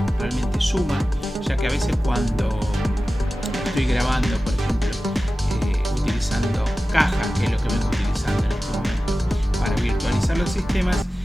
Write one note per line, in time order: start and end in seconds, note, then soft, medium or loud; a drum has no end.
0.00 3.76 G2 medium
0.00 0.86 D3 medium
0.00 3.76 D3 medium
0.00 0.86 G3 medium
0.00 0.86 G4 medium
0.08 kick loud
0.08 cross-stick medium
0.08 closed hi-hat medium
0.08 riser medium
0.20 0.29 G1 loud
0.20 0.26 G#3 medium
0.20 closed hi-hat medium
0.31 0.41 G1 loud
0.31 open hi-hat loud
0.43 0.52 G1 medium
0.43 0.49 G3 medium
0.43 cross-stick medium
0.43 closed hi-hat medium
0.54 0.60 G#3 medium
0.54 kick loud
0.54 closed hi-hat medium
0.66 0.75 G1 medium
0.66 closed hi-hat medium
0.77 0.87 G1 medium
0.77 0.86 G3 loud
0.77 kick medium
0.77 cross-stick medium
0.77 open hi-hat loud
0.89 0.98 G2 medium
0.89 1.01 D3 medium
0.89 1.01 G3 medium
0.89 1.01 G4 medium
0.89 closed hi-hat medium
1.00 1.06 G#3 medium
1.00 kick loud
1.00 closed hi-hat medium
1.12 1.21 F1 medium
1.12 cross-stick medium
1.12 closed hi-hat medium
1.23 1.29 G3 medium
1.23 open hi-hat loud
1.35 1.41 G#3 medium
1.35 closed hi-hat medium
1.46 kick loud
1.46 cross-stick medium
1.46 closed hi-hat medium
1.58 1.67 G3 loud
1.58 closed hi-hat medium
1.69 1.79 G1 loud
1.69 open hi-hat loud
1.81 1.91 A#1 medium
1.81 1.87 G#3 medium
1.81 cross-stick medium
1.81 closed hi-hat medium
1.92 kick loud
1.92 closed hi-hat medium
2.04 2.14 G1 loud
2.04 2.10 G3 medium
2.04 closed hi-hat medium
2.16 2.26 G1 loud
2.16 2.22 G#3 medium
2.16 cross-stick medium
2.16 open hi-hat loud
2.27 2.37 G1 medium
2.27 closed hi-hat medium
2.39 2.48 G3 loud
2.39 kick loud
2.39 closed hi-hat medium
2.51 2.60 G1 medium
2.51 cross-stick medium
2.51 closed hi-hat medium
2.62 2.72 G1 medium
2.62 2.68 G#3 medium
2.62 kick medium
2.62 open hi-hat loud
2.74 2.83 G2 medium
2.74 2.93 D3 medium
2.74 2.93 G3 medium
2.74 2.93 G4 loud
2.74 closed hi-hat medium
2.85 2.91 G3 medium
2.85 kick loud
2.85 cross-stick medium
2.85 closed hi-hat medium
2.97 3.03 G#3 medium
2.97 closed hi-hat medium
3.08 kick medium
3.08 open hi-hat loud
3.20 3.29 G1 loud
3.20 3.29 G3 loud
3.20 cross-stick medium
3.20 closed hi-hat medium
3.31 closed hi-hat medium
3.43 3.49 G#3 medium
3.43 closed hi-hat medium
3.54 3.67 D3 medium
3.54 3.67 G3 medium
3.54 3.67 G4 medium
3.54 snare medium
3.54 open hi-hat loud
3.66 3.72 G3 medium
3.66 snare loud
3.66 closed hi-hat medium
3.77 11.02 G2 medium
3.77 11.02 D3 medium
3.77 kick loud
3.77 closed hi-hat medium
3.77 crash loud
3.77 tambourine soft
3.89 3.98 G1 loud
3.89 3.95 G3 medium
3.89 closed hi-hat medium
3.89 tambourine soft
4.00 4.10 G1 loud
4.00 4.06 G#3 medium
4.00 cross-stick medium
4.00 open hi-hat loud
4.00 tambourine medium
4.12 4.21 G1 medium
4.12 closed hi-hat medium
4.12 tambourine soft
4.23 4.33 G3 loud
4.23 kick loud
4.23 snare loud
4.23 closed hi-hat medium
4.23 tambourine soft
4.35 4.45 G1 medium
4.35 cross-stick medium
4.35 closed hi-hat medium
4.35 tambourine soft
4.46 4.56 G1 medium
4.46 4.53 G#3 medium
4.46 kick medium
4.46 open hi-hat loud
4.46 tambourine medium
4.58 4.68 G2 medium
4.58 4.70 D3 medium
4.58 4.70 G3 medium
4.58 4.70 G4 medium
4.58 open hi-hat medium
4.58 tambourine soft
4.69 4.76 G3 medium
4.69 kick loud
4.69 cross-stick medium
4.69 closed hi-hat medium
4.69 tambourine soft
4.81 4.91 F1 medium
4.81 4.87 G#3 medium
4.81 snare medium
4.81 closed hi-hat medium
4.81 tambourine soft
4.93 open hi-hat loud
4.93 tambourine medium
5.05 5.13 G3 loud
5.05 cross-stick medium
5.05 closed hi-hat medium
5.05 tambourine soft
5.16 kick loud
5.16 snare loud
5.16 closed hi-hat medium
5.16 tambourine soft
5.28 5.33 G#3 medium
5.28 closed hi-hat medium
5.39 5.49 G1 loud
5.39 cross-stick medium
5.39 open hi-hat loud
5.39 tambourine medium
5.51 5.60 A#1 medium
5.51 5.56 G3 medium
5.51 closed hi-hat medium
5.51 tambourine soft
5.62 5.68 G#3 medium
5.62 kick loud
5.62 closed hi-hat medium
5.62 tambourine soft
5.74 5.83 G1 loud
5.74 cross-stick medium
5.74 closed hi-hat medium
5.74 tambourine soft
5.85 5.95 G1 loud
5.85 5.94 G3 loud
5.85 open hi-hat loud
5.85 tambourine medium
5.97 6.06 G1 medium
5.97 closed hi-hat medium
5.97 tambourine soft
6.08 6.14 G#3 medium
6.08 kick loud
6.08 cross-stick medium
6.08 snare loud
6.08 closed hi-hat medium
6.08 tambourine soft
6.20 6.29 G1 medium
6.20 closed hi-hat medium
6.20 tambourine soft
6.31 6.41 G1 medium
6.31 6.37 G3 medium
6.31 open hi-hat loud
6.31 tambourine medium
6.43 6.52 G2 medium
6.43 6.62 D3 medium
6.43 6.62 G3 medium
6.43 6.49 G#3 medium
6.43 6.62 G4 loud
6.43 cross-stick medium
6.43 open hi-hat medium
6.43 tambourine soft
6.54 kick loud
6.54 closed hi-hat medium
6.54 tambourine soft
6.66 6.75 G3 loud
6.66 snare medium
6.66 closed hi-hat medium
6.66 tambourine soft
6.77 kick medium
6.77 cross-stick medium
6.77 open hi-hat loud
6.77 tambourine medium
6.89 6.98 G1 loud
6.89 6.95 G#3 medium
6.89 closed hi-hat medium
6.89 tambourine soft
7.00 kick loud
7.00 snare loud
7.00 closed hi-hat medium
7.00 tambourine soft
7.12 8.25 D3 medium
7.12 7.18 G3 medium
7.12 8.25 G3 medium
7.12 8.25 G4 medium
7.12 cross-stick medium
7.12 closed hi-hat medium
7.23 7.30 G#3 medium
7.23 open hi-hat loud
7.23 tambourine medium
7.35 7.45 G2 medium
7.35 open hi-hat medium
7.35 tambourine soft
7.46 7.56 G3 loud
7.46 kick loud
7.46 cross-stick medium
7.46 closed hi-hat medium
7.46 tambourine soft
7.58 7.68 G1 loud
7.58 closed hi-hat medium
7.58 tambourine soft
7.69 7.79 G1 loud
7.69 7.76 G#3 medium
7.69 open hi-hat loud
7.69 tambourine medium
7.81 7.91 G1 medium
7.81 cross-stick medium
7.81 closed hi-hat medium
7.81 tambourine soft
7.92 7.99 G3 medium
7.92 kick loud
7.92 snare loud
7.92 closed hi-hat medium
7.92 tambourine soft
8.04 8.14 G1 medium
8.04 8.10 G#3 medium
8.04 closed hi-hat medium
8.04 tambourine soft
8.15 8.26 G1 medium
8.15 kick medium
8.15 cross-stick medium
8.15 open hi-hat loud
8.15 tambourine medium
8.27 8.37 G2 medium
8.27 8.39 D3 medium
8.27 8.36 G3 loud
8.27 8.39 G3 medium
8.27 8.39 G4 medium
8.27 open hi-hat medium
8.27 tambourine soft
8.39 kick loud
8.39 closed hi-hat medium
8.39 tambourine soft
8.50 8.60 F1 medium
8.50 8.56 G#3 medium
8.50 cross-stick medium
8.50 snare medium
8.50 closed hi-hat medium
8.50 tambourine soft
8.62 open hi-hat loud
8.62 tambourine medium
8.74 8.79 G3 medium
8.74 closed hi-hat medium
8.74 tambourine soft
8.85 8.91 G#3 medium
8.85 kick loud
8.85 cross-stick medium
8.85 snare loud
8.85 closed hi-hat medium
8.85 tambourine soft
8.97 closed hi-hat medium
9.08 9.18 G1 loud
9.08 9.17 G3 loud
9.08 open hi-hat loud
9.08 tambourine medium
9.20 9.29 A#1 medium
9.20 cross-stick medium
9.20 closed hi-hat medium
9.20 tambourine soft
9.31 9.37 G#3 medium
9.31 kick loud
9.31 closed hi-hat medium
9.31 tambourine soft
9.43 9.52 G1 loud
9.43 closed hi-hat medium
9.43 tambourine soft
9.54 9.64 G1 loud
9.54 9.60 G3 medium
9.54 cross-stick medium
9.54 open hi-hat loud
9.54 tambourine medium
9.66 9.75 G1 medium
9.66 9.72 G#3 medium
9.66 closed hi-hat medium
9.66 tambourine soft
9.77 kick loud
9.77 snare loud
9.77 closed hi-hat medium
9.77 tambourine soft
9.89 9.98 G1 medium
9.89 9.98 G3 loud
9.89 cross-stick medium
9.89 closed hi-hat medium
9.89 tambourine soft
10.00 10.10 G1 medium
10.00 open hi-hat loud
10.00 tambourine medium
10.12 10.21 G2 medium
10.12 10.18 G#3 medium
10.12 open hi-hat medium
10.12 tambourine soft
10.23 kick loud
10.23 cross-stick medium
10.23 closed hi-hat medium
10.23 tambourine soft
10.35 10.44 D1 loud
10.35 10.41 G3 medium
10.35 snare medium
10.35 closed hi-hat medium
10.35 tambourine soft
10.46 10.50 G3 medium
10.46 kick medium
10.46 open hi-hat loud
10.46 tambourine medium
10.58 cross-stick medium
10.58 closed hi-hat medium
10.58 tambourine soft
10.69 10.79 G3 medium
10.69 kick loud
10.69 snare loud
10.69 closed hi-hat medium
10.69 tambourine soft
10.81 closed hi-hat medium
10.81 tambourine soft
10.92 11.02 A#1 medium
10.92 11.02 D3 medium
10.92 11.02 G3 medium
10.92 10.99 G#3 medium
10.92 11.02 G4 medium
10.92 cross-stick medium
10.92 open hi-hat loud
10.92 tambourine medium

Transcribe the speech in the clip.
realmente suma, ya que a veces cuando mm, estoy grabando, por ejemplo, eh, utilizando cajas, que es lo que vengo utilizando en este momento, para virtualizar los sistemas,